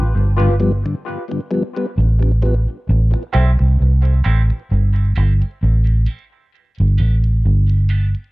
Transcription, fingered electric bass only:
Already playing: A1
0.15 G1
1.98 A1
2.89 A1
3.35 B1
3.60 C2
3.81 C2
4.26 A1
4.71 G1
5.17 G1
5.63 A1
6.80 G1
7.00 A1
7.45 G1

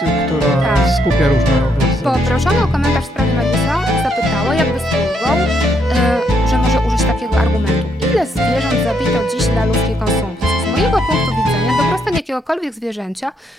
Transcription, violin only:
3.40 D5
3.54 E5
3.75 F#5
3.90 G5
4.11 F5
4.26 E5
4.46 G4
4.60 B4
4.80 E5
4.94 D5
5.15 E5
5.29 F5
5.49 E5
5.64 D5
5.82 B4
5.95 C5
6.16 B4
6.30 A4
8.38 F5
8.58 E5
8.71 D5
8.92 B4
10.43 C6
10.65 E5
10.79 G5
10.98 B5
11.14 C6
11.34 A5
11.47 G#5
11.69 B5
12.14 E5

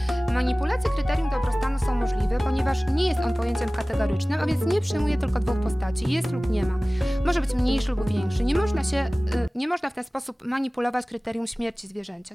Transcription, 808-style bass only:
Already playing: B1
0.28 B1
0.86 F#1
1.05 F#1
1.15 F#1
1.34 F1
1.43 F#1
1.82 F#1
2.20 F#1
2.40 C#2
2.59 C#2
2.88 C#2
3.93 B1
4.13 F#2
4.51 F#2
4.99 B1
5.18 D2
5.28 B1
5.47 B1
6.05 B2
6.44 B1
6.63 B1
6.82 B1
7.01 F#1
7.20 F#1
7.59 F#1
8.07 F#2
8.36 F#1
8.55 C#2
9.13 C#2

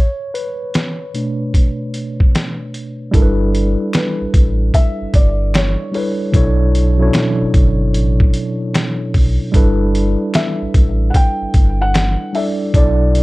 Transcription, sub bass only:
3.14 G1
4.21 A1
4.35 A1
5.01 G1
5.14 G1
6.34 B1
7.41 G1
7.55 G1
7.95 A1
9.15 B1
9.55 G1
10.62 A1
10.75 A1
11.42 G1
11.55 G1
12.75 B1

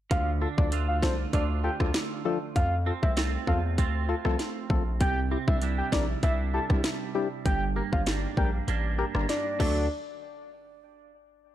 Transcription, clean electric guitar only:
0.11 D3
0.41 D4
0.72 A3 D4 F4
1.33 A3 D4 F4
2.86 C4
3.17 A3 C4 F4
3.78 A3 C4 F4
5.01 C3
5.31 C4
5.48 D4
5.62 G3 D4 E4
6.23 G3 D4 E4
7.46 G2
7.76 A#3
8.07 G3 A#3 D4
8.68 G3 A#3 D4
9.59 D3 F#3 A3 D4

